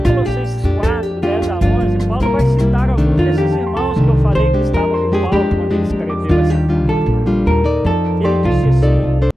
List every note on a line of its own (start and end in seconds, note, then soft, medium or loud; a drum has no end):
0.00 0.41 A3 soft
0.00 0.41 D4 medium
0.00 0.42 G4 medium
0.05 0.23 A#1 medium
0.05 0.81 A#2 soft
0.05 0.26 F4 medium
0.05 kick medium
0.05 cross-stick medium
0.05 closed hi-hat soft
0.25 0.62 A#1 medium
0.25 0.83 G4 medium
0.25 closed hi-hat soft
0.44 closed hi-hat soft
0.63 0.82 F2 medium
0.63 1.19 A3 medium
0.63 1.20 D4 medium
0.63 1.20 G4 medium
0.63 kick soft
0.63 closed hi-hat soft
0.83 1.57 F2 medium
0.83 1.59 F2 soft
0.83 1.03 A4 medium
0.83 kick soft
0.83 cross-stick soft
0.83 closed hi-hat soft
1.03 1.23 G4 medium
1.03 closed hi-hat soft
1.22 1.48 A3 medium
1.22 1.48 D4 soft
1.22 1.61 F4 medium
1.22 1.48 G4 medium
1.22 closed hi-hat soft
1.42 kick soft
1.42 cross-stick soft
1.42 closed hi-hat soft
1.61 1.79 G1 medium
1.61 2.38 G2 soft
1.61 2.17 F3 soft
1.61 2.17 A#3 soft
1.61 2.18 D4 medium
1.61 2.22 F4 medium
1.61 kick medium
1.61 closed hi-hat soft
1.80 2.17 G1 medium
1.80 closed hi-hat soft
2.00 cross-stick soft
2.00 closed hi-hat soft
2.20 2.38 A#1 medium
2.20 2.56 G3 medium
2.20 2.56 A#3 medium
2.20 2.57 E4 medium
2.20 2.76 A#4 medium
2.20 kick soft
2.20 closed hi-hat soft
2.39 3.13 C2 medium
2.39 3.16 C3 soft
2.39 kick soft
2.39 closed hi-hat medium
2.59 2.95 G3 soft
2.59 2.96 A#3 medium
2.59 2.96 E4 medium
2.59 cross-stick medium
2.59 closed hi-hat soft
2.78 closed hi-hat soft
2.97 3.55 D#3 medium
2.97 3.55 A3 medium
2.97 3.55 D4 medium
2.97 kick soft
2.97 closed hi-hat soft
3.17 3.93 F2 soft
3.17 3.77 F2 medium
3.17 3.37 F4 medium
3.37 3.77 G4 medium
3.37 4.19 F5 soft
3.52 4.32 A5 soft
3.66 4.44 C6 soft
3.77 3.94 C2 medium
3.77 4.35 A4 medium
3.95 4.32 C2 medium
3.95 4.71 C3 soft
3.95 4.51 D#3 soft
3.95 4.51 A3 soft
3.95 4.51 D4 soft
4.35 4.71 C2 medium
4.35 4.74 C5 medium
4.53 5.09 G#3 medium
4.53 5.09 D4 medium
4.53 5.09 G4 medium
4.73 5.28 F2 medium
4.73 5.49 F3 soft
4.73 5.14 A#4 medium
4.94 5.76 C6 soft
5.12 5.23 G#3 soft
5.12 5.24 D4 soft
5.12 5.24 G4 medium
5.12 5.33 G#4 medium
5.32 5.50 F2 medium
5.32 5.68 G#3 medium
5.32 5.68 D4 medium
5.32 5.68 G4 medium
5.32 6.06 G4 medium
5.51 5.87 F2 loud
5.51 6.27 F3 medium
5.71 6.26 G#3 medium
5.71 6.26 D4 medium
5.71 6.26 G4 medium
5.90 6.26 F2 medium
6.10 6.46 D6 soft
6.29 6.87 D#2 medium
6.29 7.05 D#3 soft
6.29 6.65 G3 medium
6.29 6.65 D4 soft
6.29 6.65 F4 medium
6.29 6.50 F4 medium
6.50 6.90 G4 medium
6.69 7.24 G3 soft
6.69 7.24 D4 soft
6.69 7.24 F4 medium
6.87 7.06 A#1 medium
6.87 7.47 A4 medium
7.06 7.43 A#1 medium
7.06 7.83 A#2 medium
7.26 7.62 G3 medium
7.26 7.63 D4 medium
7.26 7.63 F4 medium
7.46 7.82 D#2 medium
7.46 7.86 A#4 medium
7.64 8.20 D#4 soft
7.64 8.21 A4 medium
7.64 8.21 D5 medium
7.84 8.45 F2 medium
7.84 8.61 F3 soft
7.84 8.26 A4 medium
8.24 8.63 D#4 soft
8.24 8.45 G4 medium
8.24 8.63 A4 medium
8.24 8.64 D5 medium
8.24 9.07 C6 soft
8.44 8.62 C2 medium
8.44 9.19 F4 medium
8.63 9.00 C2 medium
8.63 9.31 C3 medium
8.82 9.19 D#4 medium
8.82 9.19 A4 medium
8.82 9.19 D5 medium
9.03 9.31 C2 medium
9.22 9.31 D4 medium
9.22 9.31 A4 medium
9.22 9.31 C5 medium